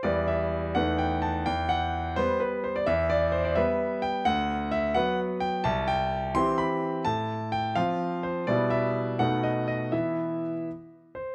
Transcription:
X:1
M:6/8
L:1/16
Q:3/8=85
K:Em
V:1 name="Grand piano"
d2 e4 f2 g2 a2 | g2 f4 c2 B2 c d | e2 d2 c d e4 g2 | f4 e2 f2 z2 g2 |
a2 g4 c'2 b4 | a4 g2 =f4 c2 | d2 e4 f2 ^d2 d2 | e6 z4 c2 |]
V:2 name="Grand piano"
[E,,G,EB]6 [E,,A,^DB]6 | E,,6 [G,B,B]6 | E,,6 [G,B,B]6 | D,,6 [F,B,B]6 |
C,,6 [E,CG]6 | A,,6 [=F,C=F]6 | [B,,G,B,E]6 [B,,A,B,^D]6 | [E,B,E]6 z6 |]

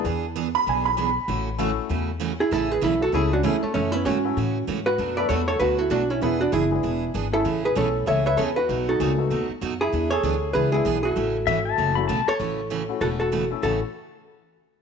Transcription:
X:1
M:4/4
L:1/16
Q:"Swing" 1/4=194
K:A
V:1 name="Pedal steel guitar"
z16 | z16 | z16 | z16 |
z16 | z16 | z16 | z16 |
z16 | z4 e2 a4 b2 a3 z | z16 | z16 |]
V:2 name="Hollow-body jazz guitar"
z16 | z12 z2 [EG]2 | [EA]2 [GB]2 [EA]2 [FA]2 [EG]2 [DF]2 [CE]2 [A,C]2 | [A,C]2 [CE]2 [CF]8 z2 [FB]2- |
[FB]2 [Bd]2 [Ac]2 [Ac]2 [FB]2 [FA]2 [DF]2 [CE]2 | [B,E]2 [DF]2 [EG]8 z2 [EA]2- | [EA]2 [GB]2 [Ac]4 [ce]2 [ce]2 [Ac]2 [FB]2- | [FB]2 [FA]8 z4 [EG]2- |
[EG]2 [Ac]6 [GB]2 [EG]4 [FA]2- | [FA]12 z2 [Ac]2- | [Ac]8 [FA]2 [FA]4 z2 | A2 z12 z2 |]
V:3 name="Felt piano"
z6 b2 g2 b6 | z12 z2 E2 | E2 G2 E2 F2 E2 C2 A,2 A,2 | A,2 B,2 C8 z2 F2- |
F2 B2 A2 A2 F2 E2 D2 C2 | B,2 D2 E8 z2 E2- | E2 G2 A4 A2 B2 A2 F2- | F2 ^D8 z4 E2- |
E2 G6 E2 E4 E2- | E12 z4 | z16 | z16 |]
V:4 name="Upright piano"
z16 | z4 [A,CEFA]6 z6 | z8 [A,CEGA]2 z2 [A,CEGA]2 z2 | z6 [A,CEFA]2 z8 |
z2 [A,B,DFA]6 z8 | z6 [G,B,DEG]6 z2 [A,CEGA]2 | z4 [A,CEA]6 z6 | z4 [G,_B,D=FG]2 [A,=B,^D^FA]4 z6 |
z8 z2 [G,B,DEG]2 z4 | z8 z2 [F,A,CEF]2 z4 | z6 [A,CEF]6 z2 [A,CEA]2 | [A,CEF]2 z12 z2 |]
V:5 name="Steel-string acoustic guitar"
[E,B,DG]2 z2 [E,B,DG]2 z2 [E,B,DG]2 z2 [E,B,DG]2 z2 | [C,E,A,CF]2 z2 [C,E,A,CF]2 z2 [C,E,A,CF]2 z2 [C,E,A,CF]2 z2 | [C,E,A,CG]2 z2 [C,E,A,CG]2 z2 [C,E,A,CG]2 z2 [C,E,A,CG]2 z2 | [C,E,A,CF]2 z2 [C,E,A,CF]2 z2 [C,E,A,CF]2 z2 [C,E,A,CF]2 z2 |
[B,,F,A,DF]2 z2 [B,,F,A,DF]2 z2 [B,,F,A,DF]2 z2 [B,,F,A,DF]2 z2 | [E,B,DG]2 z2 [E,B,DG]2 z2 [E,B,DG]2 z2 [E,B,DG]2 z2 | [C,E,A,CG]2 z2 [C,E,A,CG]2 z2 [C,E,A,CG]2 z2 [C,E,A,CG]2 z2 | [B,,F,A,^DF]2 z2 [B,,F,A,DF]2 z2 [B,,F,A,DF]2 z2 [B,,F,A,DF]2 z2 |
[E,B,DG]2 z2 [E,B,DG]2 z2 [E,B,DG]2 z2 [E,B,DG]2 z2 | [C,E,A,CF]2 z2 [C,E,A,CF]2 z2 [C,E,A,CF]2 z2 [C,E,A,CF]2 z2 | [C,E,A,CF]2 z2 [C,E,A,CF]2 z2 [C,E,A,CF]2 z2 [C,E,A,CF]2 z2 | [A,,C,E,A,CF]2 z12 z2 |]
V:6 name="Upright bass" clef=bass
E,,8 B,,,8 | A,,,8 E,,8 | A,,,4 B,,,4 C,,4 E,,2 z2 | F,,4 G,,4 A,,4 G,,4 |
F,,4 E,,4 D,,4 B,,,4 | E,,,4 F,,,4 E,,,4 G,,,4 | A,,,4 B,,,4 C,,4 E,,4 | B,,,4 C,,4 ^D,,2 z2 F,,4 |
E,,4 D,,4 C,,4 B,,,4 | A,,,4 G,,,4 F,,,4 B,,,2 z2 | A,,,8 E,,,8 | A,,,2 z12 z2 |]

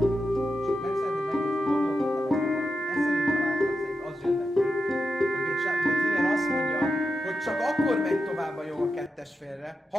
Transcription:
X:1
M:7/8
L:1/8
Q:1/4=93
K:Cm
V:1 name="Clarinet"
G6- G | F6 z | F6- F | E6 z |]
V:2 name="Felt piano"
G C G2 E D C | E2 D E G2 F | G C G2 E D C | E2 d E G2 F |]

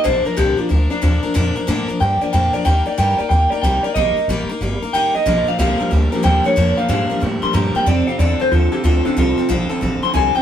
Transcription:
X:1
M:4/4
L:1/8
Q:"Swing" 1/4=184
K:Bb
V:1 name="Clean electric guitar"
c B G F D D3- | D3 z g d g d | g d g d g d g d | e2 z4 g e- |
e f f2 z2 g _d- | _d f f2 z c' b g | d f d c F G F D | F2 z3 c' _a g |]
V:2 name="Steel-string acoustic guitar"
[B,,D,F,B,DB] [F,B,DB] [B,,D,F,B,DB] [F,B,DB] [F,B,DB] [F,B,DB] [B,,D,F,B,DB] [F,B,DB] | [B,,D,F,B,DB] [F,B,DB] [B,,D,F,B,DB] [F,B,DB] [F,B,DB] [F,B,DB] [B,,D,F,B,DB] [F,B,DB] | [E,G,B,EB] [B,EB] [E,G,B,EB] [B,EB] [G,B,EB] [B,EB] [E,G,B,EB] [B,EB] | [E,G,B,EB] [B,EB] [E,G,B,EB] [B,EB] [G,B,EB] [B,EB] [E,G,B,EB] [B,EB] |
[B,,D,F,B,DB] [F,B,DB] [B,,D,F,B,DB] [F,B,DB] [F,B,DB] [F,B,DB] [B,,D,F,B,DB] [F,B,DB] | [B,,D,F,B,DB] [F,B,DB] [B,,D,F,B,DB] [F,B,DB] [F,B,DB] [F,B,DB] [B,,D,F,B,DB] [F,B,DB] | [F,CFA] [CFA] [F,CFA] [CFA] [F,CFA] [CFA] [F,CFA] [CFA] | [F,CFA] [CFA] [F,CFA] [CFA] [F,CFA] [CFA] [F,CFA] [CFA] |]
V:3 name="Clean electric guitar" clef=bass
z8 | z8 | z8 | z8 |
[B,,F,] [B,,F,] [B,,G,] [B,,G,] [B,,G,] [B,,G,] [B,,G,] [B,,G,] | [B,,F,] [B,,F,] [B,,G,] [B,,G,] [B,,G,] [B,,G,] [B,,G,] [B,,G,] | [F,,C,] [F,,C,] [F,,D,] [F,,D,] [F,,D,] [F,,D,] [F,,D,] [F,,D,] | [F,,C,] [F,,C,] [F,,D,] [F,,D,] [F,,D,] [F,,D,] [F,,D,] [F,,D,] |]
V:4 name="Upright bass" clef=bass
B,,, z C,, z D,, z E,, z | F,, z A,, z G,, z F,, z | E,, z G,, z E,, z C,, z | B,,, z A,,, z G,,, z A,,, z |
B,,, z C,, z D,, z E,, z | F,, z _A,, z =A,, z G,, z | F,, z =E,, z _E,, z D,, z | C,, z B,,, z A,,, z C,, z |]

